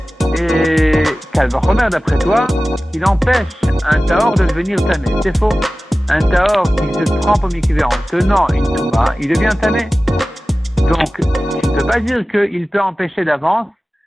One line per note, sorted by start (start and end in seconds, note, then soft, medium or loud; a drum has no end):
0.08 shaker medium
0.20 0.51 A#1 medium
0.20 0.36 D#3 medium
0.20 0.36 A#3 medium
0.20 0.36 C#4 medium
0.20 0.37 F#4 medium
0.20 closed hi-hat medium
0.20 shaker medium
0.36 shaker medium
0.49 0.90 D#2 loud
0.49 0.65 D#3 medium
0.49 0.65 A#3 medium
0.49 0.65 C#4 medium
0.49 0.65 F#4 loud
0.49 shaker medium
0.65 shaker medium
0.77 kick medium
0.77 closed hi-hat medium
0.77 shaker medium
0.93 1.05 F2 medium
0.93 1.06 D#3 medium
0.93 1.06 A#3 medium
0.93 1.06 C#4 medium
0.93 1.06 F#4 medium
0.93 cross-stick medium
0.93 shaker medium
1.06 cross-stick loud
1.06 clap loud
1.06 shaker medium
1.22 shaker medium
1.35 1.65 A#1 medium
1.35 closed hi-hat medium
1.35 shaker medium
1.50 shaker medium
1.63 1.89 D#2 loud
1.63 1.79 D#3 loud
1.63 1.79 A#3 medium
1.63 1.79 C#4 medium
1.63 1.79 F#4 loud
1.63 kick loud
1.63 shaker medium
1.79 shaker medium
1.92 closed hi-hat medium
1.92 shaker soft
2.08 2.19 D#2 medium
2.08 2.46 D#3 medium
2.08 2.46 A#3 medium
2.08 2.46 C#4 medium
2.08 2.46 F#4 medium
2.08 kick medium
2.08 shaker medium
2.20 cross-stick loud
2.20 shaker medium
2.36 shaker medium
2.49 2.79 A#1 medium
2.49 2.75 D#3 medium
2.49 2.76 A#3 medium
2.49 2.76 C#4 medium
2.49 2.76 F#4 medium
2.49 closed hi-hat medium
2.49 shaker medium
2.65 shaker medium
2.77 3.18 D#2 loud
2.77 shaker medium
2.93 shaker medium
3.06 kick medium
3.06 closed hi-hat medium
3.06 shaker medium
3.22 3.48 D#2 medium
3.22 cross-stick medium
3.22 shaker medium
3.34 cross-stick loud
3.34 clap loud
3.34 shaker medium
3.50 shaker medium
3.63 3.78 F2 medium
3.63 3.79 D#3 medium
3.63 3.79 A#3 medium
3.63 3.79 C#4 medium
3.63 3.79 F#4 medium
3.63 kick medium
3.63 closed hi-hat medium
3.63 shaker soft
3.79 shaker medium
3.92 4.18 F1 loud
3.92 4.32 D#3 loud
3.92 4.33 G#3 medium
3.92 4.33 C4 medium
3.92 4.33 F4 loud
3.92 kick loud
3.92 shaker medium
4.08 shaker medium
4.20 closed hi-hat medium
4.20 shaker medium
4.36 4.48 G#1 loud
4.36 4.49 D#3 medium
4.36 4.49 G#3 medium
4.36 4.49 C4 medium
4.36 4.49 F4 medium
4.36 kick medium
4.36 shaker medium
4.49 cross-stick loud
4.49 shaker medium
4.65 shaker medium
4.77 5.04 C2 medium
4.77 4.93 D#3 medium
4.77 4.93 G#3 medium
4.77 4.94 C4 medium
4.77 4.94 F4 medium
4.77 closed hi-hat medium
4.77 shaker medium
4.94 shaker medium
5.06 5.47 F1 loud
5.06 5.22 D#3 medium
5.06 5.22 G#3 medium
5.06 5.22 C4 medium
5.06 5.22 F4 loud
5.06 shaker medium
5.22 shaker medium
5.35 kick loud
5.35 closed hi-hat medium
5.35 shaker medium
5.50 5.62 F#1 medium
5.50 5.63 D#3 medium
5.50 5.63 G#3 medium
5.50 5.63 C4 medium
5.50 5.63 F4 medium
5.50 cross-stick medium
5.50 shaker medium
5.63 cross-stick loud
5.63 clap loud
5.63 shaker medium
5.79 shaker medium
5.92 6.18 C2 loud
5.92 closed hi-hat medium
5.92 shaker soft
6.08 shaker medium
6.20 6.47 F1 loud
6.20 6.36 D#3 loud
6.20 6.36 G#3 medium
6.20 6.36 C4 medium
6.20 6.37 F4 loud
6.20 kick loud
6.20 shaker medium
6.36 shaker medium
6.49 closed hi-hat medium
6.49 shaker soft
6.65 6.76 F1 loud
6.65 7.03 D#3 medium
6.65 7.03 G#3 medium
6.65 7.03 C4 medium
6.65 7.03 F4 medium
6.65 kick loud
6.65 shaker medium
6.78 cross-stick loud
6.78 shaker medium
6.94 shaker medium
7.06 7.32 C2 medium
7.06 7.33 D#3 medium
7.06 7.33 G#3 medium
7.06 7.33 C4 medium
7.06 7.33 F4 medium
7.06 closed hi-hat medium
7.06 shaker medium
7.22 shaker medium
7.35 7.75 F1 loud
7.35 shaker medium
7.50 shaker medium
7.63 kick loud
7.63 closed hi-hat medium
7.63 shaker medium
7.79 8.05 F1 medium
7.79 cross-stick medium
7.79 shaker medium
7.92 cross-stick loud
7.92 clap loud
7.92 shaker medium
8.08 shaker medium
8.20 8.35 F#1 medium
8.20 8.36 D#3 medium
8.20 8.36 G#3 medium
8.20 8.36 C4 medium
8.20 8.37 F4 medium
8.20 kick medium
8.20 closed hi-hat medium
8.20 shaker soft
8.36 shaker medium
8.49 8.75 D#2 loud
8.49 8.90 D#3 loud
8.49 8.90 A#3 medium
8.49 8.90 C#4 medium
8.49 8.90 F#4 loud
8.49 kick loud
8.49 shaker medium
8.65 shaker medium
8.77 closed hi-hat medium
8.77 shaker medium
8.93 9.05 F#2 medium
8.93 9.06 D#3 medium
8.93 9.06 A#3 medium
8.93 9.06 C#4 medium
8.93 9.06 F#4 medium
8.93 kick medium
8.93 shaker medium
9.06 cross-stick loud
9.06 shaker medium
9.22 shaker medium
9.34 9.65 A#1 medium
9.34 9.51 D#3 medium
9.34 9.51 A#3 medium
9.34 9.51 C#4 medium
9.34 9.51 F#4 medium
9.34 closed hi-hat medium
9.34 shaker medium
9.51 shaker medium
9.63 10.04 D#2 loud
9.63 9.79 D#3 medium
9.63 9.79 A#3 medium
9.63 9.79 C#4 medium
9.63 9.79 F#4 loud
9.63 shaker medium
9.79 shaker medium
9.92 kick medium
9.92 closed hi-hat medium
9.92 shaker medium
10.08 10.19 F2 medium
10.08 10.20 D#3 medium
10.08 10.20 A#3 medium
10.08 10.20 C#4 medium
10.08 10.21 F#4 medium
10.08 cross-stick medium
10.08 shaker medium
10.20 cross-stick loud
10.20 clap loud
10.20 shaker medium
10.36 shaker medium
10.49 10.79 A#1 medium
10.49 closed hi-hat medium
10.49 shaker soft
10.65 shaker medium
10.77 11.04 D#2 loud
10.77 10.93 D#3 loud
10.77 10.93 A#3 medium
10.77 10.94 C#4 medium
10.77 10.94 F#4 loud
10.77 kick loud
10.77 shaker medium
10.93 shaker medium
11.06 closed hi-hat medium
11.06 shaker soft
11.22 11.33 D#2 medium
11.22 11.60 D#3 medium
11.22 11.60 A#3 medium
11.22 11.60 C#4 medium
11.22 11.60 F#4 medium
11.22 kick loud
11.22 shaker medium
11.35 cross-stick loud
11.35 shaker medium
11.51 shaker medium
11.63 11.93 A#1 medium
11.63 11.90 D#3 medium
11.63 11.90 A#3 medium
11.63 11.90 C#4 medium
11.63 11.90 F#4 medium
11.63 closed hi-hat medium
11.63 shaker medium
11.79 shaker medium
11.92 12.16 D#2 loud
11.92 shaker medium
12.08 shaker medium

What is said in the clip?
et Kalvachomer, d'après toi, qu'il empêche un taor de devenir tamé. C'est faux. Un taor qui se trempe au mikvé en tenant une touma, il devient tamé. Donc, tu ne peux pas dire qu'il peut empêcher d'avance